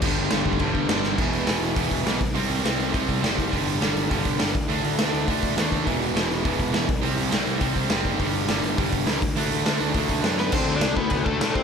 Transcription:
<<
  \new Staff \with { instrumentName = "Overdriven electric guitar" } { \time 4/4 \key g \major \tempo 4 = 206 r1 | r1 | r1 | r1 |
r1 | r1 | r1 | r1 |
r2. r8 <b b'>8 | <c' c''>8. <d' d''>8. <b b'>4 <a a'>4 <c' c''>8 | }
  \new Staff \with { instrumentName = "Distorted electric guitar" } { \time 4/4 \key g \major <g, d g>1 | r1 | r1 | r1 |
r1 | r1 | r1 | r1 |
r1 | <d a d'>4 <d a d'>4 <d a d'>4 <d a d'>4 | }
  \new Staff \with { instrumentName = "Distorted electric guitar" } { \clef bass \time 4/4 \key g \major <g, d g>4 <g, d g>4 <g, d g>4 <g, d g>4 | <e, b, e>4 <e, b, e>4 <e, b, e>4 <e, b, e>8 r8 | <c g c'>4 <c g c'>4 <c g c'>4 <c g c'>4 | <g, d g>4 <g, d g>4 <g, d g>4 <g, d g>8 r8 |
<d a d'>4 <d a d'>4 <d a d'>4 <d a d'>4 | <e, b, e>4 <e, b, e>4 <e, b, e>4 <e, b, e>8 r8 | <c g c'>4 <c g c'>4 <c g c'>4 <c g c'>4 | <g, d g>4 <g, d g>4 <g, d g>4 <g, d g>8 r8 |
<d a d'>4 <d a d'>4 <d a d'>4 <d a d'>4 | r1 | }
  \new Staff \with { instrumentName = "Overdriven electric guitar" } { \clef bass \time 4/4 \key g \major <g, d g>4 <g, d g>4 <g, d g>4 <g, d g>4 | <e, b, e>4 <e, b, e>4 <e, b, e>4 <e, b, e>8 r8 | <c g c'>4 <c g c'>4 <c g c'>4 <c g c'>4 | <g, d g>4 <g, d g>4 <g, d g>4 <g, d g>8 r8 |
<d a d'>4 <d a d'>4 <d a d'>4 <d a d'>4 | <e, b, e>4 <e, b, e>4 <e, b, e>4 <e, b, e>8 r8 | <c g c'>4 <c g c'>4 <c g c'>4 <c g c'>4 | <g, d g>4 <g, d g>4 <g, d g>4 <g, d g>8 r8 |
<d a d'>4 <d a d'>4 <d a d'>4 <d a d'>4 | <d a d'>2~ <d a d'>8 <d a d'>8 <d a d'>4 | }
  \new Staff \with { instrumentName = "Picked electric bass" } { \clef bass \time 4/4 \key g \major g,,8 g,,8 g,,8 g,,8 g,,8 g,,8 g,,4 | e,,4 e,,8 e,,8 e,,8 e,,8 b,,8 c,8 | c,8 c,8 c,8 c,8 c,8 c,8 fis,,4 | g,,4 g,,8 g,,8 g,,8 g,,8 g,,8 d,8 |
d,8 d,8 d,8 d,8 d,8 d,8 ees,4 | e,,4 e,,8 e,,8 e,,8 e,,8 e,,8 c,8 | c,8 c,8 c,8 c,8 c,8 c,8 fis,,4 | g,,4 g,,8 g,,8 g,,8 g,,8 cis,8 d,8 |
d,8 d,8 d,8 d,8 d,8 d,8 fis,4 | d,8 d,8 c,8 d,8 d,8 d,8 a,8 c8 | }
  \new DrumStaff \with { instrumentName = "Drums" } \drummode { \time 4/4 <cymc bd>4 <cymc sn>8 bd16 bd16 <cymc bd>8 bd8 <cymc sn>8 sn8 | <cymc bd>8 hho8 <hho sn>8 hho8 <hho bd>8 <hho bd>8 <hho sn>8 <hho bd>8 | hho8 hho8 <hho sn>8 hho8 <hho bd>8 <hho bd>8 <hho sn>8 <hho bd>8 | <hho bd>8 hho8 <hho sn>8 hho8 <hho bd>8 <hho bd>8 <hho sn>8 <hho bd>8 |
hho8 hho8 <hho sn>8 hho8 <hho bd>8 <hho bd>8 <hho sn>8 <hho bd>8 | <hho bd>8 hho8 <hho sn>8 hho8 <hho bd>8 <hho bd>8 <hho sn>8 <hho bd>8 | hho8 hho8 <hho sn>8 hho8 <hho bd>8 <hho bd>8 <hho sn>8 <hho bd>8 | <hho bd>8 hho8 <hho sn>8 hho8 <hho bd>8 <hho bd>8 <hho sn>8 <hho bd>8 |
hho8 hho8 <hho sn>8 hho8 <hho bd>8 <hho bd>8 <hho sn>8 sn8 | <cymc bd>4 <cymc sn>8 bd8 <cymc bd>8 bd8 <cymc sn>8 bd8 | }
>>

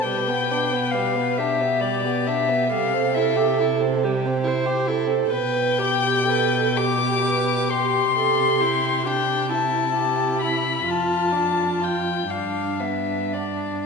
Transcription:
<<
  \new Staff \with { instrumentName = "Violin" } { \time 6/8 \key c \major \tempo 4. = 44 g''4 f''8 e''8 d''8 e''8 | f''8 e''8 r2 | g''4. d'''4 c'''8~ | c'''4 g''8 a''4 b''8 |
a''4 g''8 f''8 e''8 d''8 | }
  \new Staff \with { instrumentName = "Viola" } { \time 6/8 \key c \major b'4. g'4. | a'4. g'8 c''8 a'8 | b'8 g'8 a'8 g'4. | a'8 g'8 d'8 e'4. |
f'4. d'4. | }
  \new Staff \with { instrumentName = "Violin" } { \time 6/8 \key c \major g16 b16 d'16 b16 g16 b16 d'16 b16 g16 b16 d'16 b16 | g16 c'16 e'16 g'16 e'16 c'16 g16 c'16 e'16 g'16 e'16 c'16 | b'8 g'8 b'8 g'8 b'8 g'8 | g'8 e'8 g'8 e'8 g'8 e'8 |
f'8 d'8 f'8 d'8 b8 d'8 | }
  \new Staff \with { instrumentName = "Cello" } { \clef bass \time 6/8 \key c \major b,2. | c2. | b,2. | c2. |
f,4. g,4. | }
>>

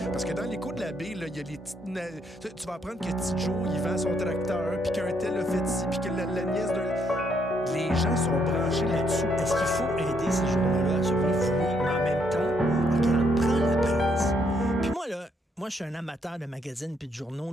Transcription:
\new Staff \with { instrumentName = "Grand piano" } { \time 3/4 \key b \minor \tempo 4 = 74 << { b'2 r4 | r2. | r2 <cis''' e''' fis''' dis''''>4 | r2 <cis''' e''' g'''>4 |
r2 <b'' fis''' a''' d''''>4 | \key ees \lydian r2. | } \\ { <b,, b cis' d'>2. | b,,16 fis,16 b16 d'16 fis'16 cis''16 b'16 d''16 b'16 cis''16 fis'16 d'16 | b,,16 b,16 cis'16 e'16 fis'16 dis''16 cis''16 e''16 cis''16 dis''16 fis'16 e'16 | <e,, e,>16 b,16 cis'16 e'16 g'16 e''16 cis''16 e''16 cis''16 e''16 g'16 e'16 |
b,,16 fis,16 b16 fis'16 a'16 d''16 b'16 fis''16 b'16 d''16 a'16 fis'16 | <ees,, ees,>16 bes,16 bes16 g'16 a'16 d''16 bes'16 g''16 c,16 g,16 bes16 e'16 | } >> }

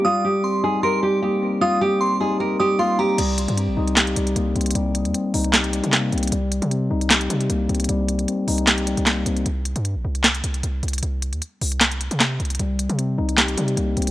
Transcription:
<<
  \new Staff \with { instrumentName = "Synth bell" } { \time 4/4 \key c \minor \tempo 4 = 153 ees'''4 c'''4 c'''4 r4 | ees'''4 c'''4. ees'''8 c'''8 bes''8 | r1 | r1 |
r1 | r1 | r1 | r1 |
r1 | }
  \new Staff \with { instrumentName = "Nylon-string guitar" } { \time 4/4 \key c \minor f'8 g'4 aes'8 bes'8 g'8 g'4 | f'8 g'4 aes'8 bes'8 g'8 f'8 g'8 | r1 | r1 |
r1 | r1 | r1 | r1 |
r1 | }
  \new Staff \with { instrumentName = "Tine electric piano" } { \time 4/4 \key c \minor g4 c'8 ees'8 g'8 g8 bes8 c'8 | g4 c'8 ees'8 g'8 g8 bes8 c'8 | g4 c'8 ees'8 g'8 g8 bes8 c'8 | g4 c'8 ees'8 g'8 g8 bes8 c'8 |
g4 c'8 ees'8 g'8 g8 bes8 c'8 | g4 c'8 ees'8 g'8 g8 bes8 c'8 | r1 | r1 |
g4 c'8 ees'8 g'8 g8 bes8 c'8 | }
  \new Staff \with { instrumentName = "808-style bass" } { \clef bass \time 4/4 \key c \minor r1 | r1 | c,8. g,8 bes,,16 c,4 c,8 c,8 c,8 | c,8. ees,16 r8 c,4~ c,16 c8. c,8 |
c,8. c8. c,4 c8 c,8 c,8 | c,4 r8 c,4~ c,16 c,8. c,8 | c,8. g,8 bes,,16 c,4 c,8 c,8 c,8 | c,8. ees,16 r8 c,4~ c,16 c8. c,8 |
c,8. c8. c,4 c8 c,8 c,8 | }
  \new DrumStaff \with { instrumentName = "Drums" } \drummode { \time 4/4 r4 r4 r4 r4 | r4 r4 r4 r4 | <cymc hh>8 hh16 hh16 hh8. hh16 <hc hh sn>16 hh16 hh16 hh16 hh8 hh32 hh32 hh32 hh32 | hh8 hh16 hh16 hh8 hho16 hh16 <hc hh sn>16 hh16 hh16 hh16 <hc hh sn>8 hh32 hh32 hh32 hh32 |
hh8 hh16 hh16 hh8. hh16 <hc hh sn>16 hh16 hh16 hh16 hh8 hh32 hh32 hh32 hh32 | hh8 hh16 hh16 hh8 hho16 hh16 <hc hh sn>16 hh16 hh16 hh16 <hc hh sn>8 hh16 hh16 | hh8 hh16 hh16 hh8. hh16 <hc hh sn>16 hh16 hh16 hh16 hh8 hh32 hh32 hh32 hh32 | hh8 hh16 hh16 hh8 hho16 hh16 <hc hh sn>16 hh16 hh16 hh16 <hc hh sn>8 hh32 hh32 hh32 hh32 |
hh8 hh16 hh16 hh8. hh16 <hc hh sn>16 hh16 hh16 hh16 hh8 hh32 hh32 hh16 | }
>>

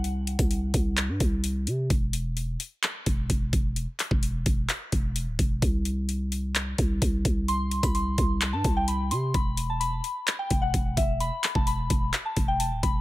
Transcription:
<<
  \new Staff \with { instrumentName = "Synth bell" } { \time 4/4 \key c \lydian \tempo 4 = 129 r1 | r1 | r1 | r1 |
c'''8. b''16 c'''4~ c'''16 a''8 g''16 b''8 c'''8 | b''8. a''16 b''4~ b''16 g''8 fis''8. e''8 | b''8. a''16 b''4~ b''16 a''8 g''16 a''8 b''8 | }
  \new Staff \with { instrumentName = "808-style bass" } { \clef bass \time 4/4 \key c \lydian c,8. c,8. c,8. g,16 c,4 c8 | e,,4. r4 e,,8 e,,8 e,,8~ | e,,16 r8 e,,8. e,,8 r8 e,,8. d,,16 e,,8 | c,2~ c,8 c,8 c,8 c,8~ |
c,8. c,8. c,8. g,16 c,4 c8 | e,,4. r4 e,,8 e,,8 e,,8~ | e,,16 r8 e,,8. e,,8 r8 e,,8. d,,16 e,,8 | }
  \new DrumStaff \with { instrumentName = "Drums" } \drummode { \time 4/4 hh8 <hh hho>16 <hh bd>16 hh8 <hh bd>8 <hc hh>8 <hh bd>8 hh8 hh8 | <hh bd>8 hh8 hh8 hh8 <hc hh>8 <hh bd>8 <hh bd>8 <hh bd>8 | hh8 <hc hh>16 bd16 hh8 <hh bd>8 <hc hh>8 <hh bd>8 hh8 <hh bd>8 | <hh bd>8 hh8 hh8 hh8 <hc hh>8 <hh bd>8 <hh bd>8 <hh bd>8 |
hh8 <hh hho>16 <hh bd>16 hh8 <hh bd>8 <hc hh>8 <hh bd>8 hh8 hh8 | <hh bd>8 hh8 hh8 hh8 <hc hh>8 <hh bd>8 <hh bd>8 <hh bd>8 | hh8 <hc hh>16 bd16 hh8 <hh bd>8 <hc hh>8 <hh bd>8 hh8 <hh bd>8 | }
>>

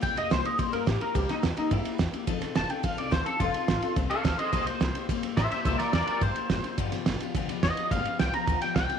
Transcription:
<<
  \new Staff \with { instrumentName = "Clean electric guitar" } { \time 4/4 \key c \mixolydian \tempo 4 = 213 g''8 ees''8 c''8 ees''8 c''8 bes'8 g'8 bes'8 | g'8 ees'8 r8 ees'8 e'4 r4 | r4 a''8 g''8 f''8 d''8 c''8 a'8 | f'2 r8 <a' f''>8 <a' f''>8 <c'' ees''>8 |
<c'' ees''>8 c''2 r8 <c'' e''>8 <c'' e''>8 | <c'' e''>8 <bes' d''>8 <bes' d''>8 <bes' d''>8 c''2 | r2. ees''4 | f''4 g''8 bes''4 g''8 g''4 | }
  \new Staff \with { instrumentName = "Steel-string acoustic guitar" } { \time 4/4 \key c \mixolydian <c g bes e' g'>8 <bes e' g'>8 <g bes e' g'>8 <bes e' g'>8 <c g bes e' g'>8 <bes e' g'>8 <bes e' g'>8 <bes e' g'>8 | <c g bes e' g'>8 <bes e' g'>8 <g bes e' g'>8 <bes e' g'>8 <c g bes e' g'>8 <bes e' g'>8 <g bes e' g'>8 <bes e' g'>8 | <f c' ees' a'>8 <c' ees' a'>8 <f c' ees' a'>8 <c' ees' a'>8 <f c' ees' a'>8 <c' ees' a'>8 <f c' ees' a'>8 <c' ees' a'>8 | <f c' ees' a'>8 <c' ees' a'>8 <f c' ees' a'>8 <c' ees' a'>8 <f c' ees' a'>8 <c' ees' a'>8 <f c' ees' a'>8 <c' ees' a'>8 |
<c g bes e' g'>8 <bes e' g'>8 <g bes e' g'>8 <bes e' g'>8 <c g bes e' g'>8 <bes e' g'>8 <g bes e' g'>8 <bes e' g'>8 | <c g bes e' g'>8 <bes e' g'>8 <g g'>8 <bes e' g'>8 <c g bes e' g'>8 <bes e' g'>8 <g bes e' g'>8 <bes e' g'>8 | <g, d f b f' g'>8 <f b f' g'>8 <f b f' g'>8 <f b f' g'>8 <g, d f b f' g'>8 <f b f' g'>8 <f b g'>8 <f b f' g'>8 | <g, d f b f' g'>8 <f b f' g'>8 <f b f' g'>8 <f b f' g'>8 <g, d f b f' g'>8 <f b f' g'>8 <f f' g'>8 <f b f' g'>8 | }
  \new Staff \with { instrumentName = "Upright bass" } { \clef bass \time 4/4 \key c \mixolydian c,8 f,8 c,8 r8 f,8 g,8 a,8 r8 | c,8 r8 e,8 r8 g,8 r8 e,8 r8 | f,,8 bes,,8 f,,8 r8 bes,,8 c,8 d,8 r8 | f,,8 r8 a,,8 r8 c,8 r8 d,8 r8 |
c,8 f,8 c,8 r8 f,8 g,8 a,8 r8 | c,8 r8 e,8 r8 g,8 r8 fis,,8 r8 | g,,8 c,8 g,,8 r8 c,8 d,8 e,8 r8 | g,,8 r8 b,,8 r8 d,8 r8 b,,8 r8 | }
  \new DrumStaff \with { instrumentName = "Drums" } \drummode { \time 4/4 <bd cymr>8 cymr8 <cymr sn>8 cymr8 <bd cymr>8 cymr8 <bd cymr sn>8 cymr8 | <bd cymr>8 <cymr sn>8 <cymr sn>8 cymr8 <bd cymr>8 cymr8 <bd cymr sn>8 cymr8 | <bd cymr>8 <cymr sn>8 <cymr sn>8 cymr8 <bd cymr>8 cymr8 <bd cymr sn>8 cymr8 | <bd cymr>8 cymr8 <cymr sn>8 cymr8 <bd cymr>8 cymr8 <bd cymr sn>8 cymr8 |
<bd cymr>8 cymr8 <cymr sn>8 cymr8 <bd cymr>8 cymr8 <bd cymr sn>8 cymr8 | <bd cymr>8 <cymr sn>8 <cymr sn>8 cymr8 <bd cymr>8 cymr8 <bd cymr sn>8 cymr8 | <bd cymr>8 <cymr sn>8 <cymr sn>8 cymr8 <bd cymr>8 cymr8 <bd cymr sn>8 cymr8 | <bd cymr>8 cymr8 <cymr sn>8 cymr8 <bd cymr>8 cymr8 <bd cymr sn>8 cymr8 | }
>>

